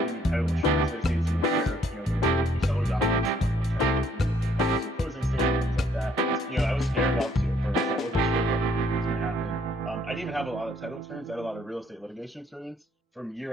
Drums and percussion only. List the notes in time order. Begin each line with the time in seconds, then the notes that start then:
0.08 closed hi-hat
0.25 kick, closed hi-hat
0.48 closed hi-hat
0.65 closed hi-hat
0.88 closed hi-hat
1.04 kick, cross-stick, closed hi-hat
1.27 closed hi-hat
1.44 open hi-hat
1.66 kick, closed hi-hat
1.83 kick, closed hi-hat
2.06 closed hi-hat
2.23 closed hi-hat
2.46 closed hi-hat
2.63 kick, cross-stick, closed hi-hat
2.85 closed hi-hat
3.02 closed hi-hat
3.25 closed hi-hat
3.41 kick, closed hi-hat
3.64 closed hi-hat
3.80 closed hi-hat
4.03 closed hi-hat
4.20 kick, cross-stick, closed hi-hat
4.42 closed hi-hat
4.59 open hi-hat
4.82 closed hi-hat
4.99 kick, closed hi-hat
5.23 closed hi-hat
5.39 closed hi-hat
5.62 closed hi-hat
5.78 kick, cross-stick, closed hi-hat
6.01 closed hi-hat
6.18 closed hi-hat
6.40 closed hi-hat
6.57 kick, snare
6.80 snare
7.20 snare
7.36 kick, mid tom
7.76 snare
7.98 snare
8.15 kick